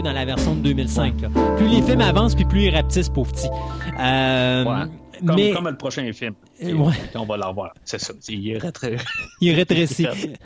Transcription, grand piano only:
0, 0, Header, 1, 2, 480
1, 0, Start_track
1, 0, Key_signature, 0, "major"
1, 0, Tempo, 1435407
1, 607, Time_signature, 4, 2, 24, 8
1, 607, Tempo, 1538462
1, 3022, End_track
2, 0, Start_track
2, 0, Title_t, "Grand piano"
2, 0, Program_c, 0, 0
2, 0, Control_c, 0, 64, 127
2, 0, Note_on_c, 0, 55, 76
2, 0, Note_on_c, 0, 60, 67
2, 0, Note_on_c, 0, 62, 66
2, 0, Note_on_c, 0, 64, 71
2, 0, Note_on_c, 0, 69, 80
2, 452, Note_off_c, 0, 55, 0
2, 452, Note_on_c, 0, 55, 77
2, 454, Note_off_c, 0, 60, 0
2, 454, Note_on_c, 0, 60, 70
2, 455, Note_off_c, 0, 62, 0
2, 455, Note_on_c, 0, 62, 67
2, 457, Note_off_c, 0, 64, 0
2, 457, Note_on_c, 0, 64, 69
2, 458, Note_off_c, 0, 69, 0
2, 458, Note_on_c, 0, 69, 84
2, 570, Note_on_c, 0, 48, 55
2, 586, Note_off_c, 0, 60, 0
2, 591, Note_on_c, 0, 60, 54
2, 592, Note_off_c, 0, 55, 0
2, 593, Note_off_c, 0, 62, 0
2, 594, Note_off_c, 0, 64, 0
2, 595, Note_off_c, 0, 69, 0
2, 611, Control_c, 0, 64, 0
2, 611, Note_on_c, 0, 62, 52
2, 631, Note_on_c, 0, 64, 51
2, 652, Note_on_c, 0, 69, 60
2, 662, Control_c, 0, 64, 127
2, 1089, Note_on_c, 0, 72, 38
2, 1111, Note_on_c, 0, 76, 37
2, 1138, Note_on_c, 0, 81, 36
2, 1166, Note_on_c, 0, 84, 35
2, 1195, Note_on_c, 0, 88, 34
2, 1230, Note_on_c, 0, 93, 34
2, 1265, Note_on_c, 0, 96, 30
2, 1590, Note_off_c, 0, 48, 0
2, 1609, Note_off_c, 0, 60, 0
2, 1629, Note_off_c, 0, 62, 0
2, 1648, Note_off_c, 0, 64, 0
2, 1669, Note_off_c, 0, 69, 0
2, 2094, Note_off_c, 0, 72, 0
2, 2115, Note_off_c, 0, 76, 0
2, 2143, Note_off_c, 0, 81, 0
2, 2171, Note_off_c, 0, 84, 0
2, 2200, Note_off_c, 0, 88, 0
2, 2235, Note_off_c, 0, 93, 0
2, 2270, Note_off_c, 0, 96, 0
2, 3022, End_track
0, 0, End_of_file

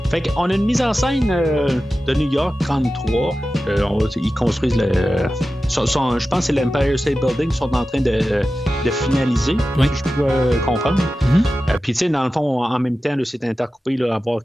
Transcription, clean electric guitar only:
0, 0, Header, 1, 2, 480
1, 0, Start_track
1, 0, Tempo, 464756
1, 1257, Time_signature, 4, 2, 24, 8
1, 12162, End_track
2, 0, Start_track
2, 0, Title_t, "Clean electric guitar"
2, 0, Program_c, 0, 27
2, 0, Note_on_c, 0, 73, 74
2, 264, Note_off_c, 0, 73, 0
2, 295, Note_on_c, 0, 73, 78
2, 975, Note_off_c, 0, 73, 0
2, 1012, Note_on_c, 0, 71, 66
2, 1255, Note_off_c, 0, 71, 0
2, 1256, Note_on_c, 0, 68, 74
2, 1595, Note_off_c, 0, 68, 0
2, 1622, Note_on_c, 0, 71, 67
2, 1739, Note_off_c, 0, 71, 0
2, 1739, Note_on_c, 0, 73, 76
2, 2190, Note_off_c, 0, 73, 0
2, 2219, Note_on_c, 0, 73, 73
2, 2898, Note_off_c, 0, 73, 0
2, 2944, Note_on_c, 0, 66, 56
2, 3181, Note_off_c, 0, 66, 0
2, 3185, Note_on_c, 0, 68, 88
2, 3522, Note_off_c, 0, 68, 0
2, 3544, Note_on_c, 0, 71, 64
2, 3662, Note_off_c, 0, 71, 0
2, 3669, Note_on_c, 0, 73, 75
2, 4117, Note_off_c, 0, 73, 0
2, 4147, Note_on_c, 0, 73, 76
2, 4824, Note_off_c, 0, 73, 0
2, 4874, Note_on_c, 0, 71, 65
2, 5109, Note_off_c, 0, 71, 0
2, 5114, Note_on_c, 0, 66, 71
2, 5448, Note_off_c, 0, 66, 0
2, 5467, Note_on_c, 0, 71, 71
2, 5593, Note_off_c, 0, 71, 0
2, 5593, Note_on_c, 0, 73, 86
2, 6040, Note_off_c, 0, 73, 0
2, 6072, Note_on_c, 0, 73, 84
2, 6748, Note_off_c, 0, 73, 0
2, 6791, Note_on_c, 0, 66, 60
2, 7035, Note_off_c, 0, 66, 0
2, 7035, Note_on_c, 0, 68, 76
2, 7369, Note_off_c, 0, 68, 0
2, 7397, Note_on_c, 0, 71, 62
2, 7511, Note_off_c, 0, 71, 0
2, 7518, Note_on_c, 0, 73, 71
2, 7964, Note_off_c, 0, 73, 0
2, 8005, Note_on_c, 0, 73, 78
2, 8674, Note_off_c, 0, 73, 0
2, 8715, Note_on_c, 0, 71, 66
2, 8950, Note_off_c, 0, 71, 0
2, 8958, Note_on_c, 0, 68, 90
2, 9290, Note_off_c, 0, 68, 0
2, 9318, Note_on_c, 0, 71, 85
2, 9424, Note_off_c, 0, 71, 0
2, 9428, Note_on_c, 0, 73, 100
2, 9876, Note_off_c, 0, 73, 0
2, 9911, Note_on_c, 0, 73, 90
2, 10584, Note_off_c, 0, 73, 0
2, 10638, Note_on_c, 0, 66, 69
2, 10869, Note_off_c, 0, 66, 0
2, 10874, Note_on_c, 0, 68, 90
2, 11205, Note_off_c, 0, 68, 0
2, 11236, Note_on_c, 0, 71, 79
2, 11348, Note_off_c, 0, 71, 0
2, 11358, Note_on_c, 0, 73, 84
2, 11799, Note_off_c, 0, 73, 0
2, 11833, Note_on_c, 0, 73, 94
2, 12162, Note_off_c, 0, 73, 0
2, 12162, End_track
0, 0, End_of_file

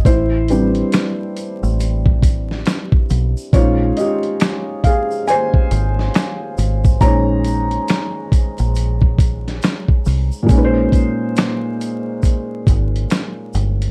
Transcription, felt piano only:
0, 0, Header, 1, 2, 480
1, 0, Start_track
1, 0, Tempo, 869565
1, 31, Time_signature, 4, 2, 24, 8
1, 7675, End_track
2, 0, Start_track
2, 0, Title_t, "Felt piano"
2, 0, Program_c, 0, 0
2, 0, Control_c, 0, 64, 127
2, 0, Note_on_c, 0, 75, 102
2, 31, Note_on_c, 0, 72, 82
2, 39, Control_c, 0, 64, 0
2, 39, Note_on_c, 0, 64, 68
2, 57, Note_off_c, 0, 75, 0
2, 148, Control_c, 0, 64, 127
2, 276, Note_on_c, 0, 71, 47
2, 277, Note_on_c, 0, 55, 57
2, 279, Note_on_c, 0, 60, 45
2, 282, Note_on_c, 0, 62, 54
2, 972, Note_off_c, 0, 55, 0
2, 972, Note_off_c, 0, 71, 0
2, 973, Note_off_c, 0, 60, 0
2, 975, Note_off_c, 0, 62, 0
2, 1449, Note_off_c, 0, 72, 0
2, 1453, Note_off_c, 0, 64, 0
2, 1952, Note_on_c, 0, 73, 95
2, 1956, Note_on_c, 0, 56, 60
2, 1958, Control_c, 0, 64, 0
2, 1960, Note_on_c, 0, 72, 56
2, 1961, Note_on_c, 0, 61, 59
2, 1964, Note_on_c, 0, 63, 70
2, 1964, Note_on_c, 0, 65, 74
2, 2054, Control_c, 0, 64, 127
2, 2175, Note_off_c, 0, 73, 0
2, 2181, Note_off_c, 0, 65, 0
2, 2192, Note_on_c, 0, 75, 78
2, 2207, Note_on_c, 0, 67, 58
2, 2649, Note_off_c, 0, 75, 0
2, 2652, Note_off_c, 0, 56, 0
2, 2653, Note_off_c, 0, 72, 0
2, 2654, Note_off_c, 0, 61, 0
2, 2655, Note_off_c, 0, 63, 0
2, 2657, Note_off_c, 0, 67, 0
2, 2672, Note_on_c, 0, 77, 90
2, 2688, Note_on_c, 0, 68, 74
2, 2903, Note_off_c, 0, 68, 0
2, 2912, Note_on_c, 0, 80, 104
2, 2919, Note_off_c, 0, 77, 0
2, 2926, Note_on_c, 0, 72, 86
2, 3849, Note_off_c, 0, 80, 0
2, 3857, Note_off_c, 0, 72, 0
2, 3870, Note_on_c, 0, 82, 106
2, 3876, Note_on_c, 0, 56, 59
2, 3880, Note_on_c, 0, 72, 55
2, 3882, Note_on_c, 0, 61, 52
2, 3883, Note_on_c, 0, 63, 65
2, 3884, Note_on_c, 0, 73, 79
2, 4572, Note_off_c, 0, 56, 0
2, 4574, Note_off_c, 0, 61, 0
2, 4574, Note_off_c, 0, 72, 0
2, 4575, Note_off_c, 0, 63, 0
2, 5288, Note_off_c, 0, 82, 0
2, 5295, Note_off_c, 0, 73, 0
2, 5756, Note_on_c, 0, 46, 75
2, 5776, Note_on_c, 0, 56, 73
2, 5798, Control_c, 0, 64, 0
2, 5800, Note_on_c, 0, 61, 73
2, 5821, Note_on_c, 0, 63, 66
2, 5838, Note_on_c, 0, 71, 71
2, 5859, Note_off_c, 0, 71, 0
2, 5876, Note_on_c, 0, 72, 89
2, 5909, Control_c, 0, 64, 127
2, 7672, Note_off_c, 0, 46, 0
2, 7675, Note_off_c, 0, 56, 0
2, 7675, Note_off_c, 0, 61, 0
2, 7675, Note_off_c, 0, 63, 0
2, 7675, Note_off_c, 0, 72, 0
2, 7675, End_track
0, 0, End_of_file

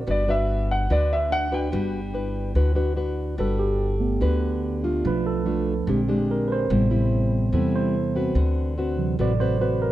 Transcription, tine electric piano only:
0, 0, Header, 1, 2, 480
1, 0, Start_track
1, 0, Key_signature, 1, "major"
1, 0, Tempo, 414651
1, 80, Time_signature, 4, 2, 24, 8
1, 11479, End_track
2, 0, Start_track
2, 0, Title_t, "Tine electric piano"
2, 0, Program_c, 0, 4
2, 0, Control_c, 0, 64, 127
2, 0, Note_on_c, 0, 66, 40
2, 14, Note_on_c, 0, 74, 38
2, 95, Control_c, 0, 64, 0
2, 286, Note_off_c, 0, 66, 0
2, 292, Control_c, 0, 64, 127
2, 435, Note_off_c, 0, 74, 0
2, 1509, Note_on_c, 0, 62, 48
2, 2476, Note_on_c, 0, 64, 35
2, 3295, Note_off_c, 0, 62, 0
2, 3935, Control_c, 0, 64, 0
2, 3936, Note_on_c, 0, 69, 56
2, 4113, Note_off_c, 0, 64, 0
2, 4140, Control_c, 0, 64, 127
2, 4158, Note_on_c, 0, 67, 57
2, 4162, Note_off_c, 0, 69, 0
2, 4606, Note_off_c, 0, 67, 0
2, 4632, Note_on_c, 0, 57, 40
2, 4643, Note_on_c, 0, 59, 45
2, 4956, Note_off_c, 0, 57, 0
2, 4962, Note_off_c, 0, 59, 0
2, 5843, Note_on_c, 0, 53, 43
2, 5850, Note_on_c, 0, 57, 37
2, 5854, Control_c, 0, 64, 0
2, 5854, Note_on_c, 0, 62, 46
2, 5870, Note_on_c, 0, 71, 63
2, 6088, Control_c, 0, 64, 127
2, 6089, Note_off_c, 0, 71, 0
2, 6093, Note_on_c, 0, 69, 62
2, 6161, Note_off_c, 0, 53, 0
2, 6165, Note_off_c, 0, 57, 0
2, 6167, Note_off_c, 0, 62, 0
2, 6534, Note_off_c, 0, 69, 0
2, 6810, Note_on_c, 0, 50, 39
2, 6818, Control_c, 0, 64, 0
2, 6818, Note_on_c, 0, 56, 37
2, 6822, Note_on_c, 0, 60, 47
2, 7032, Control_c, 0, 64, 127
2, 7307, Note_on_c, 0, 70, 57
2, 7497, Note_on_c, 0, 71, 49
2, 7525, Note_off_c, 0, 71, 0
2, 7527, Note_off_c, 0, 70, 0
2, 7550, Note_on_c, 0, 72, 73
2, 7719, Note_off_c, 0, 50, 0
2, 7723, Note_off_c, 0, 56, 0
2, 7725, Note_off_c, 0, 60, 0
2, 7766, Note_on_c, 0, 48, 38
2, 7770, Note_on_c, 0, 55, 36
2, 7773, Note_on_c, 0, 59, 46
2, 7775, Control_c, 0, 64, 0
2, 7992, Control_c, 0, 64, 127
2, 8083, Note_off_c, 0, 48, 0
2, 8085, Note_off_c, 0, 55, 0
2, 8087, Note_off_c, 0, 59, 0
2, 8209, Note_off_c, 0, 72, 0
2, 8717, Note_on_c, 0, 48, 36
2, 8723, Note_on_c, 0, 55, 34
2, 8724, Note_on_c, 0, 59, 38
2, 8738, Note_on_c, 0, 69, 41
2, 8935, Note_off_c, 0, 48, 0
2, 8938, Note_off_c, 0, 55, 0
2, 8938, Note_off_c, 0, 59, 0
2, 8962, Note_off_c, 0, 69, 0
2, 8978, Note_on_c, 0, 72, 62
2, 9643, Note_off_c, 0, 72, 0
2, 9695, Control_c, 0, 64, 0
2, 9901, Control_c, 0, 64, 127
2, 10383, Note_on_c, 0, 48, 41
2, 10390, Note_on_c, 0, 52, 37
2, 10399, Note_on_c, 0, 54, 37
2, 10664, Note_on_c, 0, 74, 59
2, 10710, Note_off_c, 0, 48, 0
2, 10714, Note_off_c, 0, 52, 0
2, 10719, Note_off_c, 0, 54, 0
2, 10884, Note_on_c, 0, 72, 67
2, 10885, Note_off_c, 0, 74, 0
2, 11115, Note_off_c, 0, 72, 0
2, 11130, Note_on_c, 0, 71, 63
2, 11358, Note_off_c, 0, 71, 0
2, 11366, Note_on_c, 0, 70, 65
2, 11479, Note_off_c, 0, 70, 0
2, 11479, End_track
0, 0, End_of_file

